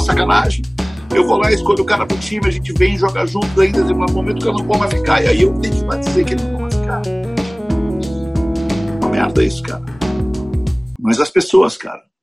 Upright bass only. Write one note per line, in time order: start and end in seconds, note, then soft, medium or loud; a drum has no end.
0.12 0.74 B1 medium
0.78 1.40 D2 medium
1.45 1.75 E2 loud
1.77 2.08 F2 medium
2.10 2.41 D2 medium
2.42 2.74 C2 medium
2.76 3.38 B1 loud
3.42 4.04 C#2 medium
4.08 4.71 A#1 loud
4.74 5.05 G#1 medium
5.07 5.38 C2 medium
5.40 6.02 B1 loud
6.06 6.68 C#2 medium
6.72 7.34 B1 medium
7.37 7.69 D#2 medium
7.70 8.65 C#2 medium
8.69 9.31 G#1 loud
9.36 9.98 B1 medium
10.01 10.50 C#2 medium
10.54 muted upright bass stroke soft
10.67 10.96 B1 medium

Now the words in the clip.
sacanagem. Eu vou lá, escolho o cara pro time, a gente vem jogar junto ainda, no momento que eu não pode mais ficar, e aí eu tenho que ir lá dizer que ele não pode mais ficar. Uma merda isso, cara. Mas as pessoas, cara.